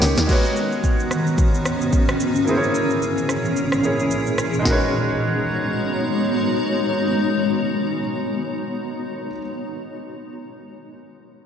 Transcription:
0.00 0.16 C#2 medium
0.00 0.28 D#3 medium
0.00 0.29 A#3 medium
0.00 0.29 G4 medium
0.00 0.30 C#5 medium
0.00 snare loud
0.00 open hi-hat medium
0.00 shaker loud
0.17 0.28 D#2 medium
0.17 snare loud
0.17 shaker medium
0.26 2.45 G#2 medium
0.26 2.45 D#3 medium
0.26 2.42 G#3 medium
0.26 2.45 B3 medium
0.26 4.61 C#4 medium
0.26 2.43 F#4 medium
0.26 2.45 F#4 medium
0.26 2.43 A#4 medium
0.26 2.45 A#5 medium
0.26 kick loud
0.26 crash medium
0.26 shaker medium
0.31 2.44 B4 medium
0.31 2.45 C#5 medium
0.45 shaker soft
0.56 shaker loud
0.72 shaker soft
0.84 kick medium
0.84 shaker medium
1.00 shaker medium
1.11 cross-stick medium
1.11 shaker medium
1.27 shaker soft
1.38 kick loud
1.38 shaker medium
1.54 shaker soft
1.65 cross-stick medium
1.65 shaker medium
1.81 shaker medium
1.93 kick medium
1.93 shaker medium
2.08 cross-stick loud
2.08 shaker medium
2.20 shaker loud
2.36 shaker medium
2.44 4.63 A#2 medium
2.44 4.63 E3 medium
2.44 3.79 A#3 medium
2.44 3.80 E4 medium
2.44 4.63 G#4 medium
2.44 shaker medium
2.49 3.81 G#4 medium
2.49 2.57 C5 medium
2.57 3.84 C#5 medium
2.63 shaker medium
2.74 shaker medium
2.90 shaker soft
3.02 shaker medium
3.18 shaker medium
3.29 cross-stick medium
3.29 shaker medium
3.45 shaker soft
3.56 shaker medium
3.72 cross-stick medium
3.72 shaker soft
3.83 4.65 A#3 medium
3.83 4.65 E4 medium
3.83 4.66 G#4 medium
3.83 4.66 C#5 medium
3.83 shaker medium
4.00 shaker medium
4.11 shaker medium
4.26 shaker medium
4.38 cross-stick medium
4.38 shaker medium
4.54 shaker medium
4.59 9.27 G#3 medium
4.59 9.29 D#4 medium
4.64 9.33 G#3 medium
4.64 9.33 B3 medium
4.64 9.32 D#4 medium
4.64 9.32 F#4 medium
4.64 9.33 F#4 medium
4.64 9.35 A#4 medium
4.64 9.33 C#5 medium
4.64 9.33 A#5 medium
4.64 kick medium
4.64 snare loud
4.70 9.37 B4 medium
4.70 9.40 C#5 medium

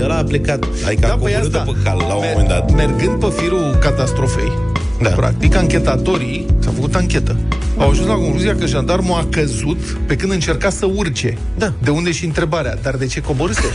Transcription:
0.00 0.46 G1 loud
0.00 2.29 A#3 medium
0.00 2.30 D4 medium
0.00 2.31 F4 medium
0.00 1.64 A4 medium
0.00 1.65 C5 medium
0.12 shaker soft
0.27 shaker soft
0.46 shaker soft
0.63 cross-stick loud
0.63 closed hi-hat medium
0.63 shaker medium
0.82 shaker soft
0.97 1.97 G1 medium
0.97 kick loud
0.97 shaker medium
1.30 closed hi-hat medium
1.30 shaker medium
1.50 shaker soft
1.65 shaker soft
1.86 2.00 G5 soft
1.86 2.00 A#5 soft
2.00 2.20 E5 medium
2.00 2.19 G5 medium
2.00 cross-stick loud
2.00 closed hi-hat medium
2.00 shaker medium
2.19 2.35 D5 medium
2.19 2.34 F5 medium
2.19 shaker soft
2.34 2.65 A#1 medium
2.34 2.54 C5 medium
2.34 2.54 E5 medium
2.34 kick medium
2.34 shaker soft
2.55 2.88 A#4 soft
2.55 2.87 D5 medium
2.64 5.39 A3 medium
2.64 5.40 D4 medium
2.69 3.28 B1 loud
2.69 5.41 E4 medium
2.69 5.43 F#4 medium
2.69 kick loud
2.69 closed hi-hat medium
2.69 shaker medium
2.73 3.03 A4 loud
2.73 5.44 B4 medium
2.88 shaker medium
3.03 shaker medium
3.07 3.15 B4 loud
3.22 3.75 D5 loud
3.22 shaker soft
3.39 cross-stick loud
3.39 closed hi-hat medium
3.39 shaker medium
3.58 shaker soft
3.73 4.73 A1 loud
3.73 4.10 C#5 loud
3.73 kick medium
3.73 shaker medium
4.06 4.77 B4 medium
4.06 closed hi-hat medium
4.06 shaker medium
4.26 shaker soft
4.41 shaker medium
4.76 cross-stick loud
4.76 closed hi-hat medium
4.76 shaker medium
4.93 shaker soft
5.09 5.40 A#1 medium
5.09 shaker soft
5.41 7.76 A3 medium
5.41 5.52 C#4 medium
5.41 closed hi-hat medium
5.41 shaker medium
5.45 6.03 B1 loud
5.45 7.83 E4 medium
5.45 kick loud
5.49 7.81 D4 medium
5.49 7.84 F#4 medium
5.49 7.86 C#5 medium
5.64 shaker soft
5.79 shaker medium
5.98 shaker soft
6.14 cross-stick loud
6.14 closed hi-hat medium
6.14 shaker medium
6.34 shaker soft
6.48 7.48 A1 loud
6.48 kick loud
6.48 shaker medium
6.67 shaker soft
6.82 closed hi-hat medium
6.82 shaker medium
7.01 shaker soft
7.16 shaker medium
7.52 cross-stick loud
7.52 closed hi-hat medium
7.52 shaker medium
7.70 shaker soft
7.77 10.91 A3 medium
7.82 11.00 B1 medium
7.82 10.96 D4 medium
7.82 kick loud
7.88 11.01 E4 medium
7.93 11.07 F#4 medium
7.98 11.12 C#5 medium

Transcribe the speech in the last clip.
Ăla a plecat. Adică a păi coborât asta. după cal la un Mer- moment dat. Mergând pe firul catastrofei, Da. practic, anchetatorii, s-a făcut anchetă, au ajuns la concluzia că jandarmul a căzut pe când încerca să urce. Da. De unde și întrebarea, dar de ce coborâse?